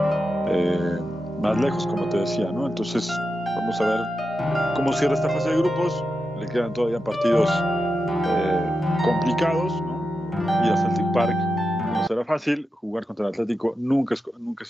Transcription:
0.00 1.55 D#2 soft
0.00 1.57 G3 soft
0.00 1.51 C4 soft
0.00 3.29 C5 medium
0.00 1.64 D5 medium
0.00 0.10 D#5 medium
0.00 0.21 G5 medium
0.07 3.97 A#4 soft
0.11 1.96 D#5 medium
1.43 4.51 A#1 soft
1.48 4.53 F3 soft
1.52 5.42 C4 soft
1.52 4.57 G#4 soft
1.97 4.17 D#5 medium
3.09 3.80 F5 medium
3.46 4.08 G5 medium
3.81 4.54 F5 medium
4.18 4.91 D#5 medium
4.39 7.44 C2 soft
4.43 7.46 D#3 soft
4.43 7.48 D4 soft
4.51 7.43 G4 soft
4.55 5.18 F5 medium
4.92 8.82 D#5 medium
5.29 7.52 C5 medium
5.65 9.55 A#4 medium
7.11 7.52 D5 medium
7.32 8.06 D#2 soft
7.36 8.10 F3 soft
7.36 8.15 D#4 soft
7.44 8.18 G4 soft
7.48 11.38 F5 medium
8.07 8.81 D#2 soft
8.07 8.85 F3 soft
8.16 8.89 D#4 soft
8.16 8.93 G4 soft
8.23 10.47 G5 medium
8.82 10.42 D#2 soft
8.86 10.35 F3 soft
8.86 10.46 D#4 soft
8.94 12.07 G4 soft
8.99 12.07 A#5 medium
10.32 11.78 G2 soft
10.36 11.82 F3 soft
10.36 11.86 D4 soft
10.44 11.90 A#4 soft
10.48 11.19 G5 medium
11.20 11.94 G5 medium
11.57 12.07 A5 medium
11.79 12.07 G2 soft
11.79 12.07 F3 soft
11.87 12.07 D4 soft
11.91 12.07 A#4 soft
11.91 12.07 G5 medium

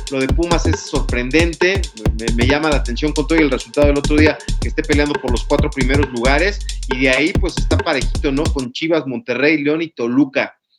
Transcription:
0.07 open hi-hat loud
0.21 closed hi-hat medium
0.29 0.40 F1 loud
0.29 kick loud
0.43 closed hi-hat medium
0.51 0.62 D#1 loud
0.51 cross-stick medium
0.51 open hi-hat loud
0.65 0.71 F2 loud
0.65 closed hi-hat medium
0.73 cross-stick loud
0.87 closed hi-hat medium
0.95 1.36 D1 medium
0.95 open hi-hat loud
1.09 kick medium
1.09 closed hi-hat medium
1.31 closed hi-hat soft
1.39 kick loud
1.39 open hi-hat loud
1.53 closed hi-hat medium
1.61 cross-stick loud
1.75 kick loud
1.75 closed hi-hat soft
1.84 open hi-hat loud
1.97 open hi-hat medium
2.06 2.16 G1 loud
2.06 kick loud
2.19 closed hi-hat soft
2.28 2.38 F1 loud
2.28 cross-stick medium
2.28 open hi-hat loud
2.41 2.48 G2 loud
2.41 kick loud
2.41 closed hi-hat medium
2.50 cross-stick loud
2.63 closed hi-hat medium
2.72 3.17 G1 medium
2.72 open hi-hat loud
2.85 closed hi-hat medium
3.08 closed hi-hat soft
3.16 3.57 F1 medium
3.16 open hi-hat loud
3.30 closed hi-hat medium
3.38 cross-stick loud
3.52 closed hi-hat soft
3.60 open hi-hat loud
3.74 closed hi-hat medium
3.82 3.92 F1 medium
3.82 kick loud
3.96 closed hi-hat soft
4.04 4.15 D#1 loud
4.04 cross-stick medium
4.04 open hi-hat loud
4.18 4.24 F2 loud
4.18 closed hi-hat medium
4.26 cross-stick loud
4.40 closed hi-hat medium
4.48 4.89 D1 medium
4.48 open hi-hat loud
4.62 kick medium
4.62 closed hi-hat medium
4.84 closed hi-hat soft
4.92 kick loud
4.92 open hi-hat loud
5.06 closed hi-hat medium
5.15 cross-stick loud
5.28 5.55 D1 loud
5.28 kick loud
5.28 closed hi-hat soft
5.37 open hi-hat loud
5.50 open hi-hat medium
5.59 5.69 G1 loud
5.59 kick loud
5.72 closed hi-hat soft
5.81 5.91 F1 loud
5.81 cross-stick medium
5.81 open hi-hat loud
5.94 6.01 G2 loud
5.94 kick loud
5.94 closed hi-hat medium
6.03 cross-stick loud
6.17 closed hi-hat medium
6.25 6.71 G1 medium
6.25 open hi-hat loud
6.39 closed hi-hat medium
6.61 closed hi-hat soft
6.69 7.10 F1 medium
6.69 open hi-hat loud
6.83 closed hi-hat medium
6.91 cross-stick loud
7.05 closed hi-hat soft
7.13 open hi-hat loud
7.27 closed hi-hat medium
7.35 7.45 F1 loud
7.35 kick loud
7.49 closed hi-hat medium
7.57 7.68 D#1 loud
7.57 cross-stick medium
7.57 open hi-hat loud
7.71 7.77 F2 loud
7.71 closed hi-hat medium
7.79 cross-stick loud
7.93 closed hi-hat medium
8.01 8.42 D1 medium
8.01 open hi-hat loud
8.15 kick medium
8.15 closed hi-hat medium
8.37 closed hi-hat soft
8.45 kick loud
8.45 open hi-hat loud
8.59 closed hi-hat medium

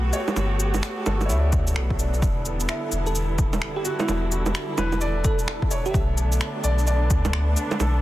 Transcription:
0.00 0.12 B1 medium
0.00 2.18 A3 medium
0.00 5.90 B3 medium
0.00 2.18 F#4 medium
0.00 2.19 G4 medium
0.00 8.01 A4 medium
0.00 2.25 B4 medium
0.13 0.58 C#5 medium
0.13 cabasa medium
0.13 shaker medium
0.28 low bongo medium
0.28 shaker soft
0.36 0.82 G1 loud
0.36 low bongo soft
0.36 shaker medium
0.60 cabasa medium
0.74 low bongo medium
0.74 shaker medium
0.83 finger snap loud
0.83 shaker medium
1.06 1.31 G1 loud
1.06 1.51 A4 medium
1.06 low bongo medium
1.06 cabasa medium
1.21 low bongo soft
1.21 shaker soft
1.26 1.77 D2 loud
1.26 1.74 E4 medium
1.26 1.67 C#5 medium
1.26 shaker medium
1.39 1.79 D5 medium
1.53 kick loud
1.53 cabasa medium
1.67 shaker medium
1.76 2.21 B1 medium
1.76 finger snap loud
1.90 kick medium
1.99 2.42 D4 medium
1.99 cabasa medium
1.99 shaker medium
2.14 shaker soft
2.22 2.68 E1 loud
2.22 5.91 D3 medium
2.22 5.91 G3 medium
2.22 5.91 E4 medium
2.22 kick loud
2.22 shaker medium
2.45 cabasa medium
2.60 shaker medium
2.69 3.13 E4 medium
2.69 finger snap loud
2.69 shaker medium
2.92 3.38 E1 loud
2.92 cabasa medium
3.06 3.31 A4 medium
3.06 shaker soft
3.15 shaker medium
3.38 3.60 D1 loud
3.38 kick loud
3.38 cabasa medium
3.53 low bongo medium
3.53 shaker medium
3.62 finger snap loud
3.76 4.01 G4 loud
3.85 4.29 F#4 medium
3.85 cabasa medium
3.85 shaker medium
3.99 4.32 E4 medium
3.99 low bongo medium
3.99 shaker soft
4.08 4.54 E1 loud
4.08 low bongo medium
4.08 shaker medium
4.32 4.76 F#4 medium
4.32 cabasa medium
4.46 low bongo medium
4.46 shaker medium
4.55 finger snap loud
4.55 shaker medium
4.78 5.23 E1 loud
4.78 5.23 E4 medium
4.78 5.23 B4 medium
4.78 low bongo medium
4.78 cabasa medium
4.92 low bongo soft
4.92 shaker soft
5.01 5.46 D5 medium
5.01 shaker medium
5.24 5.71 A4 medium
5.24 kick loud
5.24 cabasa medium
5.39 shaker medium
5.48 finger snap loud
5.62 kick medium
5.71 6.14 C#5 medium
5.71 cabasa medium
5.71 shaker medium
5.86 6.00 G4 medium
5.86 shaker soft
5.91 6.40 B1 loud
5.91 8.01 D3 medium
5.91 8.01 A3 medium
5.91 8.01 B3 medium
5.91 8.01 D4 medium
5.91 6.32 E5 medium
5.91 kick loud
5.91 shaker medium
6.18 cabasa medium
6.32 shaker medium
6.41 finger snap loud
6.41 shaker medium
6.64 7.09 B1 loud
6.64 6.86 D5 medium
6.64 cabasa medium
6.79 shaker soft
6.87 7.32 D5 medium
6.87 shaker medium
7.10 7.56 D2 medium
7.10 kick loud
7.10 cabasa medium
7.25 low bongo medium
7.25 shaker medium
7.33 finger snap loud
7.57 cabasa medium
7.57 shaker medium
7.71 low bongo medium
7.71 shaker soft
7.80 8.01 B1 loud
7.80 8.01 A4 medium
7.80 low bongo medium
7.80 shaker medium

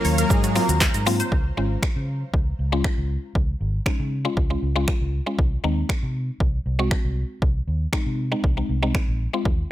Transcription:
0.00 0.30 F#3 medium
0.00 1.30 F#3 medium
0.00 0.30 A#3 medium
0.00 0.30 C#4 medium
0.00 0.30 F4 medium
0.00 0.29 C#5 medium
0.00 1.30 F5 medium
0.00 1.30 A#5 loud
0.05 0.23 D#2 loud
0.05 0.18 C#5 loud
0.05 open hi-hat medium
0.05 shaker medium
0.05 shaker soft
0.18 0.29 A#3 medium
0.18 0.28 A#4 medium
0.18 0.30 F5 medium
0.18 closed hi-hat medium
0.18 shaker medium
0.30 0.58 G#2 loud
0.30 0.52 G#3 medium
0.30 0.43 F#4 medium
0.30 0.52 G#4 medium
0.30 1.31 C5 medium
0.30 kick loud
0.30 shaker medium
0.44 0.54 F#4 loud
0.44 closed hi-hat medium
0.44 shaker soft
0.44 shaker medium
0.55 0.92 F#3 medium
0.55 0.92 A#3 medium
0.55 0.68 A#3 medium
0.55 0.92 C4 medium
0.55 0.92 F4 loud
0.55 0.68 F#4 medium
0.55 0.67 A#4 medium
0.55 open hi-hat medium
0.55 shaker medium
0.55 shaker soft
0.69 0.87 D#2 loud
0.69 0.80 F#4 medium
0.69 closed hi-hat medium
0.69 shaker medium
0.81 0.94 F5 medium
0.81 kick loud
0.81 snare medium
0.81 clap loud
0.81 shaker medium
0.94 1.21 G#2 loud
0.94 1.06 A#5 medium
0.94 closed hi-hat soft
0.94 shaker soft
0.94 shaker medium
1.06 1.32 F#3 loud
1.06 1.32 A#3 loud
1.06 1.32 C4 loud
1.06 1.32 F4 loud
1.06 open hi-hat medium
1.06 shaker soft
1.06 shaker medium
1.20 1.31 C5 loud
1.20 closed hi-hat medium
1.20 shaker medium
1.32 1.50 C#2 medium
1.32 kick loud
1.57 1.75 G#1 medium
1.57 2.29 G#3 medium
1.57 2.29 C#4 medium
1.57 2.30 F4 medium
1.83 finger snap loud
1.83 kick loud
1.96 2.23 C#3 medium
2.34 2.52 C#2 loud
2.34 kick loud
2.59 2.87 C#2 medium
2.72 3.44 G#3 medium
2.72 3.44 C#4 medium
2.72 3.44 F4 loud
2.84 finger snap loud
2.84 kick loud
2.98 3.16 C#2 medium
3.35 3.53 C#2 medium
3.35 kick loud
3.61 3.79 G#1 medium
3.86 4.13 G#3 medium
3.86 4.13 C#4 medium
3.86 4.13 D#4 loud
3.86 finger snap loud
3.86 kick loud
4.00 4.26 C#3 medium
4.25 4.42 G#3 medium
4.25 4.43 C#4 medium
4.25 4.43 F4 loud
4.37 4.55 C#2 loud
4.37 kick loud
4.50 4.68 G#3 medium
4.50 4.68 C#4 medium
4.50 4.68 F4 medium
4.62 4.90 C#2 medium
4.76 5.11 G#3 loud
4.76 5.11 C#4 medium
4.76 5.11 F4 loud
4.88 finger snap loud
4.88 kick loud
5.01 5.19 C#2 medium
5.26 5.39 G#3 medium
5.26 5.39 C#4 medium
5.26 5.39 F4 loud
5.39 5.57 C2 medium
5.39 kick loud
5.64 5.82 D#2 medium
5.64 6.36 G#3 medium
5.64 6.36 C4 medium
5.64 6.36 D#4 loud
5.89 finger snap loud
5.89 kick loud
6.03 6.29 C3 medium
6.40 6.58 C2 loud
6.40 kick loud
6.66 6.93 C2 medium
6.79 7.51 G#3 loud
6.79 7.51 C4 medium
6.79 7.51 F#4 loud
6.91 finger snap loud
6.91 kick loud
7.05 7.23 C2 medium
7.42 7.60 C2 medium
7.42 kick loud
7.68 7.86 D#2 medium
7.93 8.20 G#3 medium
7.93 8.20 C4 medium
7.93 8.20 D#4 loud
7.93 finger snap loud
7.93 kick loud
8.06 8.33 C3 medium
8.32 8.49 G#3 medium
8.32 8.49 C4 medium
8.32 8.49 D#4 loud
8.44 8.62 C2 loud
8.44 kick loud
8.57 8.75 G#3 medium
8.57 8.75 C4 medium
8.57 8.75 D#4 medium
8.69 8.97 C2 medium
8.83 9.18 G#3 loud
8.83 9.18 C4 medium
8.83 9.18 D#4 loud
8.95 finger snap loud
8.95 kick loud
9.08 9.26 A#1 medium
9.33 9.45 G#3 medium
9.33 9.46 C4 medium
9.33 9.46 F4 loud
9.45 9.63 D#2 medium
9.45 kick loud

